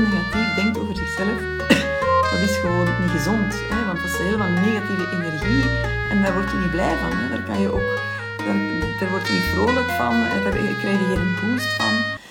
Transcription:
Already playing: A#1 D5
0.11 A#4
0.32 F2 D4 F5
0.75 A#4
0.95 D#2 A#4
1.17 F#4
1.39 F#4
1.60 C#5
1.82 G#4
2.02 F2 A#4 C5
2.23 C5 D#5
2.44 C5
2.65 A#1 A4
2.86 D4
3.08 D4 G#4
3.50 G#4 A#4
3.71 D#2 C#4 B4
3.94 C#5
4.14 A#4
4.35 G#1 G#4
4.57 F#4
4.79 F#4
4.99 D#5
5.21 G#4
5.41 A#1 G#4 A#4
5.63 D5
5.84 G#4
6.05 B1
6.26 C#4 F#4
6.47 C#4
6.90 B4
7.11 F#2 C#4
7.54 B4
7.75 G#2 C#5
7.97 G#4
8.19 A#4
8.39 D#4 A#4
8.82 G#2 A#4
9.04 G#4
9.25 D#4 A#4
9.46 F2
9.67 B4
9.88 F4
10.09 B4
10.31 B4
10.52 B2 G#4
10.95 B4
11.15 G#2 G#4 B4
11.37 G#4
11.58 D#5
11.79 C#4 D#5

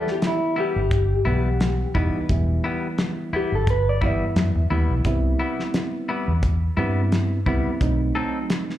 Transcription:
Already playing: E3 G3 B3 E4
0.07 snare
0.12 G4
0.22 snare, closed hi-hat
0.27 E4
0.56 G3 B3 E4 G4
0.76 G1
0.91 kick, closed hi-hat
1.25 B1 E3 G3 B3 E4 F#5
1.60 snare, closed hi-hat
1.95 E1 E3 G3 B3 D#4 E4, kick
2.14 muted fingered electric bass stroke
2.29 E1 E3 G3 B3 E4, kick, closed hi-hat
2.64 G3 B3 E4
2.98 snare, closed hi-hat
3.33 G3 B3 E4 G4, muted fingered electric bass stroke
3.52 G1 A4
3.67 B4, kick, closed hi-hat
3.89 D5
4.01 E3 G3 B3 E4, kick
4.05 E5
4.36 F#2, snare, closed hi-hat
4.55 E2
4.70 D#2 E3 G3 B3 E4
4.90 B1
5.04 C2 G3 B3 C4 E4, kick, closed hi-hat
5.39 G3 B3 E4
5.59 snare
5.74 snare, closed hi-hat
6.09 G3 B3 E4
6.28 E2
6.43 kick, closed hi-hat
6.77 G2 G3 B3 C4 E4
7.12 snare, closed hi-hat
7.46 C2 G3 B3 C4 E4, kick
7.66 muted fingered electric bass stroke
7.81 B1 F#3 A3 C4 D#4, kick, closed hi-hat
8.15 F#3 C4 D#4 A4
8.50 snare, closed hi-hat
8.70 snare

